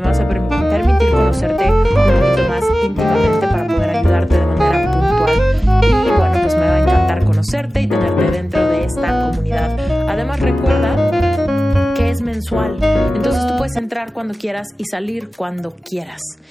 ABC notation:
X:1
M:4/4
L:1/8
Q:"Swing" 1/4=226
K:Eblyd
V:1 name="Tenor saxophone"
z3 D E F G B | A C E G A B d c | d c B A B D G B | A G F =E _E B, z2 |
z2 _A F _G =G A B | c E _G B (3_A B A G F | E3 _G2 z3 | z8 |
[K:Ebm] E2 z D C2 z B,- | B, D E3 z3 | D2 E F F E D2 | D3 z4 z |
E2 z D C2 z2 |]
V:2 name="Grand piano"
[B,EAdf]4- [B,EAdf] z3 | [G,CFBd] z6 [G,CFBc]- | [G,CFBc]2 z4 [D,A,Gce]2- | [D,A,Gce] z4 z [G,CFBd] z |
[F,B,E_A_d]4- [F,B,EAd] z3 | z4 z [F,B,E_A_d] z2 | z3 [_G,CFBe]3 z2 | z3 [F,B,E_A_d]2 [E,_A,_D_Gc] z2 |
[K:Ebm] [B,,F,EAc]4- [B,,F,EAc] z3 | z6 [D,G,CFA]2 | [B,,F,EAc]4- [B,,F,EAc] z3 | z6 [G,CFBd] z |
z [G,CFBd]3 z4 |]
V:3 name="Upright bass" clef=bass
C,,2 B,,,2 E,,2 D,,2 | C,,2 B,,, z F,,,2 G,,,2 | C,,2 D,,2 E,,2 F,,2 | G,,2 A,,2 G,,2 F,,2 |
E,,2 _D,,2 C,,2 B,,,2 | _G,,,2 _A,,,2 B,,, z F,,2 | E,,2 _D,,2 F,,2 _A,,2 | B,,2 _A,,2 _G,,2 F,,2 |
[K:Ebm] E,,2 C,, z B,,,2 A,,,2 | B,,,2 C,,2 D,,2 =D,,2 | E,,2 A,,2 F,,2 A,,2 | G,, z F,,2 E,,2 D,, z |
A,,,2 B,,,2 E,,2 D,,2 |]